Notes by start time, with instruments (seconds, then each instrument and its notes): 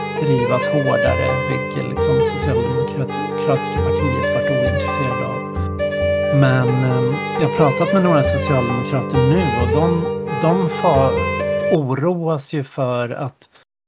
Already playing: harmonium G2 D3, violin G#4
0.16 violin A#4, tabla te
0.27 tabla te
0.38 violin C5, tabla ke
0.49 tabla te
0.60 violin D5, tabla te
0.84 violin D5, tabla te
1.06 harmonium G2 D3, violin C5, tabla tin, tabla ge
1.29 tabla na
1.51 tabla na
1.74 tabla na
1.97 violin A#4, tabla na, tabla ge
2.19 violin G#4, tabla ge
2.42 violin A#4, tabla tin, tabla ge
2.64 tabla na
2.87 tabla tin
3.09 violin G#4, tabla na
3.32 violin A#4, tabla na
3.55 violin G#4, tabla na
3.76 violin A#4, tabla na, tabla ge
3.99 violin C5, tabla ge
4.21 violin D5, tabla te
4.44 violin D5, tabla te
4.66 violin C5, tabla tin, tabla ge
4.88 tabla na
5.11 tabla na
5.34 tabla na
5.56 tabla na, tabla ge
5.78 violin D5, tabla ge
5.91 violin D5
6.01 tabla tin, tabla ge
6.23 tabla na
6.46 tabla tin
6.63 violin A#4
6.68 violin G#4, tabla na
6.90 violin A#4, tabla na
7.13 violin G#4, tabla na
7.35 violin A#4, tabla na
7.57 violin C5, tabla ke
7.80 violin D5, tabla te
8.03 violin D5, tabla te
8.25 harmonium G2 D3, violin C5, tabla tin, tabla ge
8.47 tabla na
8.70 tabla na
8.93 tabla na
9.14 violin A#4, tabla na, tabla ge
9.38 violin G#4, tabla ge
9.59 violin A#4, tabla tin, tabla ge
9.82 tabla na
10.05 tabla tin
10.27 violin G#4, tabla na
10.49 violin A#4, tabla na
10.71 violin G#4, tabla na
10.94 violin A#4, tabla na, tabla ge
11.16 violin C5, tabla ge
11.39 violin D5, tabla te
11.61 violin D5, tabla te